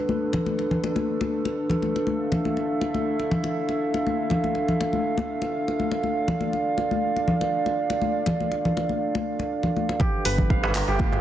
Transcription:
0.00 2.03 G3 medium
0.00 9.97 D4 medium
0.00 9.97 A4 medium
0.00 2.03 B4 medium
0.09 high conga medium
0.33 muted conga soft
0.33 low conga loud
0.46 high conga medium
0.59 muted conga soft
0.71 low conga medium
0.84 muted conga medium
0.96 high conga medium
1.21 muted conga soft
1.21 high conga medium
1.45 muted conga soft
1.70 muted conga soft
1.70 low conga medium
1.82 high conga medium
1.96 muted conga soft
2.07 6.00 E5 medium
2.07 9.97 F5 medium
2.07 high conga medium
2.32 muted conga soft
2.32 low conga medium
2.45 high conga medium
2.57 muted conga soft
2.81 muted conga soft
2.94 high conga medium
3.19 muted conga soft
3.31 low conga medium
3.44 muted conga medium
3.69 muted conga soft
3.94 muted conga soft
4.07 high conga medium
4.30 muted conga soft
4.30 low conga medium
4.44 high conga medium
4.55 muted conga soft
4.68 low conga medium
4.81 muted conga medium
4.93 high conga medium
5.18 muted conga soft
5.18 high conga loud
5.42 muted conga soft
5.68 muted conga soft
5.80 high conga medium
5.91 muted conga medium
6.03 9.96 D5 medium
6.03 high conga medium
6.28 muted conga soft
6.28 low conga loud
6.41 high conga medium
6.53 muted conga soft
6.78 muted conga medium
6.91 high conga medium
7.16 muted conga soft
7.28 low conga medium
7.41 muted conga medium
7.66 muted conga soft
7.90 muted conga medium
8.02 high conga medium
8.26 muted conga medium
8.26 low conga loud
8.40 high conga medium
8.52 muted conga soft
8.65 low conga medium
8.77 muted conga medium
8.89 high conga medium
9.15 muted conga soft
9.15 high conga loud
9.39 muted conga medium
9.39 high conga medium
9.63 muted conga soft
9.63 low conga medium
9.77 high conga medium
9.89 muted conga medium
10.00 11.21 G3 medium
10.00 11.21 D4 medium
10.00 10.88 G4 medium
10.00 11.21 A4 medium
10.00 11.21 B4 loud
10.00 kick loud
10.00 muted conga medium
10.00 low conga loud
10.25 10.82 G1 loud
10.25 10.63 B4 loud
10.25 open hi-hat loud
10.38 kick medium
10.38 muted conga soft
10.38 low conga loud
10.50 11.21 F5 medium
10.50 kick loud
10.63 11.21 B4 medium
10.63 darbuka tek medium
10.75 clap medium
10.75 open hi-hat medium
10.75 muted conga medium
10.88 11.19 G1 medium
10.88 11.21 G4 loud
10.88 darbuka ka medium
10.99 11.21 F4 medium
10.99 kick loud
10.99 high conga medium
11.12 muted conga soft
11.12 darbuka dum medium

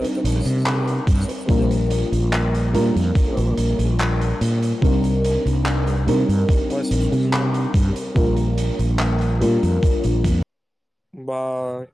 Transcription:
0.00 1.48 G3 medium
0.00 1.51 C4 medium
0.00 1.49 D4 medium
0.00 1.52 D#4 medium
0.00 1.50 A#4 medium
0.04 closed hi-hat medium
0.24 0.40 A#1 medium
0.24 closed hi-hat loud
0.45 0.99 C3 medium
0.45 closed hi-hat medium
0.66 clap loud
0.66 closed hi-hat medium
0.88 closed hi-hat soft
1.07 1.23 G2 medium
1.07 kick loud
1.07 closed hi-hat medium
1.29 closed hi-hat medium
1.48 2.03 A#1 loud
1.48 2.69 G3 medium
1.48 2.69 A#3 medium
1.48 2.69 D4 medium
1.48 2.70 F4 medium
1.48 2.70 A#4 medium
1.48 kick loud
1.48 closed hi-hat medium
1.71 closed hi-hat medium
1.90 closed hi-hat medium
2.12 2.76 A#1 medium
2.12 closed hi-hat medium
2.32 clap loud
2.32 closed hi-hat medium
2.54 closed hi-hat medium
2.73 2.90 A#2 medium
2.73 3.07 G3 medium
2.73 3.07 A#3 medium
2.73 3.08 D4 medium
2.73 3.08 F4 medium
2.73 3.08 A#4 medium
2.73 closed hi-hat medium
2.96 3.10 F2 medium
2.96 closed hi-hat medium
3.15 kick loud
3.15 closed hi-hat medium
3.37 3.52 A#1 medium
3.37 closed hi-hat medium
3.58 3.73 A#1 medium
3.58 closed hi-hat medium
3.79 4.32 A#1 medium
3.79 closed hi-hat medium
3.99 clap loud
3.99 closed hi-hat medium
4.21 closed hi-hat medium
4.41 4.72 A#2 medium
4.41 closed hi-hat loud
4.62 closed hi-hat medium
4.81 5.36 C2 loud
4.81 6.02 G3 medium
4.81 6.02 C4 medium
4.81 6.03 D4 medium
4.81 6.03 D#4 medium
4.81 6.04 A#4 medium
4.81 kick loud
4.81 closed hi-hat medium
5.04 closed hi-hat medium
5.25 closed hi-hat medium
5.46 6.09 C2 medium
5.46 closed hi-hat medium
5.66 clap loud
5.66 closed hi-hat medium
5.87 closed hi-hat medium
6.07 6.23 C3 medium
6.07 6.41 G3 medium
6.07 6.41 C4 medium
6.07 6.41 D4 medium
6.07 6.41 D#4 medium
6.07 6.42 A#4 medium
6.07 closed hi-hat loud
6.29 6.44 G2 loud
6.29 closed hi-hat medium
6.49 kick loud
6.49 closed hi-hat medium
6.70 closed hi-hat medium
6.91 7.06 A#1 medium
6.91 closed hi-hat loud
7.12 7.65 C3 medium
7.12 closed hi-hat soft
7.33 clap loud
7.33 closed hi-hat medium
7.54 closed hi-hat medium
7.74 7.90 G2 medium
7.74 kick loud
7.74 closed hi-hat medium
7.96 closed hi-hat medium
8.15 8.70 A#1 loud
8.15 9.35 G3 medium
8.15 9.36 A#3 medium
8.15 9.36 D4 medium
8.15 9.37 F4 medium
8.15 9.37 A#4 medium
8.15 kick loud
8.15 closed hi-hat medium
8.37 closed hi-hat medium
8.58 closed hi-hat medium
8.79 9.43 A#1 medium
8.79 closed hi-hat soft
8.99 clap loud
8.99 closed hi-hat medium
9.21 closed hi-hat soft
9.40 9.57 A#2 medium
9.40 9.74 G3 medium
9.40 9.74 A#3 medium
9.40 9.75 D4 medium
9.40 9.75 F4 medium
9.40 9.75 A#4 medium
9.40 closed hi-hat medium
9.63 9.77 F2 medium
9.63 closed hi-hat soft
9.83 kick loud
9.83 closed hi-hat medium
10.03 10.26 A#1 medium
10.03 closed hi-hat medium
10.24 10.43 F2 medium
10.24 kick medium
10.24 closed hi-hat medium

